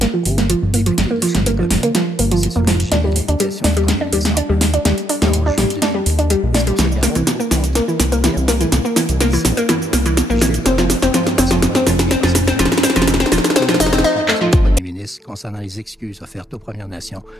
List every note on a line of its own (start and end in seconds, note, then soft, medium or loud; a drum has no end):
0.01 0.06 A#3 medium
0.01 snare soft
0.01 closed hi-hat medium
0.14 0.21 F3 medium
0.25 0.55 G1 medium
0.25 open hi-hat loud
0.38 0.43 A#3 medium
0.38 snare soft
0.38 closed hi-hat medium
0.50 0.58 F3 medium
0.50 closed hi-hat medium
0.62 0.91 G1 medium
0.74 0.79 A#3 medium
0.74 open hi-hat medium
0.86 0.94 F3 medium
0.86 closed hi-hat medium
0.98 1.06 G1 medium
0.98 snare medium
0.98 closed hi-hat medium
1.11 1.15 A#3 medium
1.22 1.31 F3 medium
1.22 open hi-hat loud
1.35 1.64 G1 loud
1.35 snare soft
1.35 closed hi-hat medium
1.46 1.51 A#3 medium
1.46 closed hi-hat medium
1.59 1.67 F3 medium
1.71 1.79 F1 loud
1.71 snare medium
1.71 open hi-hat medium
1.83 1.88 A#3 medium
1.83 closed hi-hat medium
1.95 2.03 F3 medium
1.95 snare medium
1.95 closed hi-hat medium
2.19 2.48 G1 loud
2.19 2.24 A#3 medium
2.19 open hi-hat loud
2.31 2.39 F3 medium
2.31 closed hi-hat medium
2.43 closed hi-hat medium
2.56 2.85 F1 loud
2.56 2.60 A#3 medium
2.67 2.76 F3 medium
2.67 snare medium
2.67 open hi-hat medium
2.80 closed hi-hat medium
2.92 3.21 D#2 loud
2.92 2.97 D4 medium
2.92 snare medium
2.92 closed hi-hat medium
3.04 3.12 G3 medium
3.16 open hi-hat loud
3.28 3.36 D#2 loud
3.28 3.33 D4 medium
3.28 closed hi-hat soft
3.40 3.48 G3 medium
3.40 closed hi-hat medium
3.64 3.94 D#2 loud
3.64 3.69 D4 medium
3.64 snare medium
3.64 open hi-hat loud
3.77 3.84 G3 medium
3.77 closed hi-hat soft
3.88 snare medium
3.88 closed hi-hat medium
4.01 4.06 D4 medium
4.12 4.42 D#2 medium
4.12 4.21 G3 medium
4.12 open hi-hat loud
4.25 snare medium
4.25 closed hi-hat medium
4.37 4.42 D4 medium
4.37 closed hi-hat medium
4.49 4.78 D#2 medium
4.49 4.57 G3 medium
4.61 snare medium
4.61 open hi-hat loud
4.74 4.78 D4 medium
4.74 closed hi-hat medium
4.85 4.93 D#2 loud
4.85 4.94 G3 medium
4.85 snare medium
4.85 closed hi-hat medium
4.98 closed hi-hat soft
5.09 5.14 D4 medium
5.09 open hi-hat loud
5.22 5.51 D#2 loud
5.22 5.30 G3 medium
5.22 snare medium
5.22 closed hi-hat soft
5.33 closed hi-hat medium
5.46 5.51 D4 medium
5.58 5.66 A#1 loud
5.58 5.66 G3 medium
5.58 snare medium
5.58 open hi-hat medium
5.70 closed hi-hat soft
5.82 5.87 D4 medium
5.82 snare medium
5.82 closed hi-hat medium
5.94 6.02 G3 medium
6.06 6.35 D#2 loud
6.06 open hi-hat loud
6.19 6.23 D4 medium
6.19 closed hi-hat soft
6.30 6.39 G3 medium
6.30 closed hi-hat medium
6.43 6.72 A#1 loud
6.54 6.60 D4 medium
6.54 snare medium
6.54 open hi-hat medium
6.67 6.75 G3 medium
6.67 closed hi-hat soft
6.79 7.08 C2 loud
6.79 6.87 E3 medium
6.79 snare medium
6.79 closed hi-hat medium
6.79 cabasa soft
6.92 cabasa soft
7.03 7.08 A#3 medium
7.03 snare medium
7.03 open hi-hat loud
7.03 cabasa medium
7.15 7.23 C2 loud
7.15 7.23 E3 medium
7.15 closed hi-hat medium
7.15 cabasa soft
7.27 snare medium
7.27 closed hi-hat medium
7.27 cabasa soft
7.40 7.44 A#3 medium
7.40 cabasa soft
7.51 7.81 C2 loud
7.51 7.60 E3 medium
7.51 snare medium
7.51 open hi-hat medium
7.51 cabasa medium
7.64 closed hi-hat soft
7.64 cabasa soft
7.75 7.80 A#3 medium
7.75 snare medium
7.75 closed hi-hat medium
7.75 cabasa soft
7.88 7.96 E3 medium
7.88 cabasa soft
8.00 8.29 C2 medium
8.00 snare medium
8.00 open hi-hat loud
8.00 cabasa medium
8.12 8.17 A#3 medium
8.12 closed hi-hat medium
8.12 cabasa soft
8.24 8.32 E3 medium
8.24 snare medium
8.24 closed hi-hat medium
8.24 cabasa soft
8.36 8.65 C2 medium
8.36 cabasa soft
8.48 8.53 A#3 medium
8.48 snare medium
8.48 open hi-hat medium
8.48 cabasa medium
8.61 8.68 E3 medium
8.61 closed hi-hat medium
8.61 cabasa soft
8.72 8.80 C2 medium
8.72 snare medium
8.72 closed hi-hat medium
8.72 cabasa soft
8.85 8.89 A#3 medium
8.85 cabasa soft
8.96 9.05 E3 medium
8.96 snare medium
8.96 open hi-hat loud
8.96 cabasa medium
9.09 9.38 C2 loud
9.09 closed hi-hat medium
9.09 cabasa soft
9.21 9.26 A#3 medium
9.21 snare medium
9.21 closed hi-hat medium
9.21 cabasa soft
9.33 9.41 E3 medium
9.33 cabasa soft
9.45 9.53 A#1 loud
9.45 snare medium
9.45 open hi-hat medium
9.45 cabasa medium
9.57 9.62 A#3 medium
9.57 closed hi-hat medium
9.57 cabasa soft
9.69 9.77 E3 medium
9.69 snare medium
9.69 closed hi-hat medium
9.69 cabasa soft
9.82 cabasa soft
9.93 10.22 C2 loud
9.93 9.98 A#3 medium
9.93 snare medium
9.93 open hi-hat loud
9.93 cabasa medium
10.06 10.13 E3 medium
10.06 closed hi-hat medium
10.06 cabasa soft
10.17 snare medium
10.17 closed hi-hat medium
10.17 cabasa soft
10.30 10.59 A#1 loud
10.30 10.35 A#3 medium
10.30 cabasa soft
10.41 10.50 E3 medium
10.41 snare medium
10.41 open hi-hat medium
10.41 cabasa medium
10.54 closed hi-hat medium
10.54 cabasa soft
10.66 10.95 F1 loud
10.66 10.71 C4 medium
10.66 snare medium
10.66 closed hi-hat medium
10.66 cabasa soft
10.78 10.86 F3 medium
10.78 snare medium
10.78 cabasa soft
10.90 snare medium
10.90 open hi-hat loud
10.90 cabasa medium
11.02 11.10 F1 loud
11.02 11.07 C4 medium
11.02 snare medium
11.02 closed hi-hat medium
11.02 cabasa soft
11.14 11.22 F3 medium
11.14 snare medium
11.14 closed hi-hat medium
11.14 cabasa soft
11.27 snare medium
11.27 cabasa soft
11.38 11.68 F1 loud
11.38 11.43 C4 medium
11.38 snare medium
11.38 open hi-hat medium
11.38 cabasa medium
11.51 11.59 F3 medium
11.51 snare medium
11.51 closed hi-hat medium
11.51 cabasa soft
11.62 snare loud
11.62 closed hi-hat medium
11.62 cabasa soft
11.75 11.80 C4 medium
11.75 snare medium
11.75 cabasa soft
11.87 12.16 F1 medium
11.87 11.95 F3 medium
11.87 snare loud
11.87 open hi-hat loud
11.87 cabasa medium
11.99 snare medium
11.99 closed hi-hat medium
11.99 cabasa soft
12.11 12.16 C4 medium
12.11 snare loud
12.11 closed hi-hat medium
12.11 cabasa soft
12.23 12.52 F1 medium
12.23 12.31 F3 medium
12.23 snare medium
12.23 cabasa soft
12.35 snare loud
12.35 open hi-hat medium
12.35 cabasa medium
12.48 12.52 C4 medium
12.48 snare medium
12.48 closed hi-hat medium
12.48 cabasa soft
12.59 12.67 F1 loud
12.59 12.68 F3 medium
12.59 snare loud
12.59 closed hi-hat medium
12.59 cabasa soft
12.65 snare medium
12.72 snare medium
12.72 cabasa soft
12.78 snare medium
12.83 12.88 C4 medium
12.83 snare loud
12.83 open hi-hat loud
12.83 cabasa medium
12.90 snare medium
12.96 13.25 F1 loud
12.96 13.04 F3 medium
12.96 snare medium
12.96 closed hi-hat medium
12.96 cabasa soft
13.02 snare loud
13.08 snare loud
13.08 closed hi-hat medium
13.08 cabasa soft
13.14 snare medium
13.20 13.25 C4 medium
13.20 snare medium
13.20 closed hi-hat soft
13.20 cabasa soft
13.26 snare medium
13.32 13.40 D#1 loud
13.32 13.40 F3 medium
13.32 snare loud
13.32 open hi-hat medium
13.32 cabasa medium
13.38 snare medium
13.44 snare loud
13.44 closed hi-hat medium
13.44 cabasa soft
13.50 snare medium
13.56 13.61 C4 medium
13.56 snare loud
13.56 closed hi-hat medium
13.56 cabasa soft
13.62 snare loud
13.69 13.76 F3 medium
13.69 snare loud
13.69 cabasa soft
13.74 snare loud
13.80 14.04 F1 loud
13.80 13.92 D#4 loud
13.80 snare loud
13.80 open hi-hat loud
13.80 cabasa medium
13.86 snare loud
13.93 14.01 C4 medium
13.93 snare loud
13.93 closed hi-hat medium
13.93 cabasa soft
13.98 snare loud
14.04 14.16 D#4 loud
14.28 14.34 A3 medium
14.28 clap medium
14.41 14.52 F3 medium
14.53 14.78 G1 loud
14.53 14.61 F3 medium
14.53 kick loud
14.53 closed hi-hat medium
14.53 cabasa soft